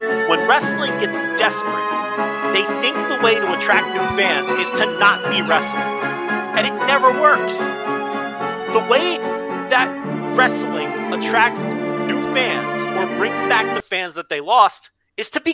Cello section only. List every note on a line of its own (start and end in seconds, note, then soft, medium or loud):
0.09 0.17 F#2 soft
0.35 0.43 F#2 soft
0.61 0.69 C#2 medium
0.88 0.96 C#2 medium
1.13 1.21 C#2 medium
1.39 1.47 C2 soft
1.65 1.73 C2 medium
1.91 1.99 C2 medium
2.17 2.25 C#2 medium
2.43 2.51 C#2 medium
2.69 2.77 C#2 medium
2.95 3.03 C#2 medium
3.21 3.29 C#2 medium
3.46 3.54 C#2 medium
3.71 3.79 D2 medium
3.97 4.05 D2 medium
4.22 4.30 D2 medium
4.49 4.57 D2 medium
4.74 4.82 D2 medium
5.00 5.08 D2 medium
5.25 5.33 C#2 medium
5.51 5.59 C#2 medium
5.76 5.84 C#2 medium
6.02 6.10 C#2 medium
6.28 6.36 C#2 medium
6.53 6.61 C#2 medium
6.79 6.87 D2 medium
7.06 7.14 D2 medium
7.32 7.40 D2 medium
7.59 7.67 C#2 medium
7.86 7.94 C#2 soft
8.13 8.21 C#2 medium
8.40 8.48 F#2 medium
8.68 8.76 F#2 soft
8.96 9.04 F#2 soft
9.23 9.31 F#2 soft
9.23 10.00 C#4 medium
9.50 9.58 F#2 soft
9.77 9.85 F#2 soft
10.04 10.81 D4 medium
10.80 11.06 F4 medium
11.06 11.57 E4 medium
11.56 12.31 D4 medium
12.32 13.08 F4 medium
13.09 13.80 G4 medium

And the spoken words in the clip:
When wrestling gets desperate, they think the way to attract new fans is to not be wrestling, and it never works. The way that wrestling attracts new fans or brings back the fans that they lost is to be